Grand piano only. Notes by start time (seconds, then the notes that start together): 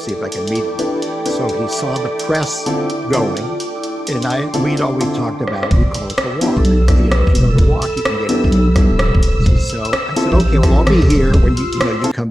0.79 D4 E4 G4 B4
1.26 D4 E4 G4 B4
2.66 D3 C4 E4 F4 A4
3.13 D3 C4 E4 F4 A4
4.54 D3 C4 E4 F4 A4
5.01 D3 C4 E4 F4 A4
6.41 B3 D4 E4 G4
6.88 B3 D4 E4 G4
8.29 B3 D4 E4 G4
8.76 B3 D4 E4 G4
10.16 C4 E4 F4 A4
10.63 C4 E4 F4 A4
12.04 C4 E4 F4 A4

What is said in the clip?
see if I can meet him. So he saw the press going and I we'd always talked about we call it the walk. You know, if you know the walk, you can get in anywhere. See, so I said, okay, well, I'll be here when you you know you come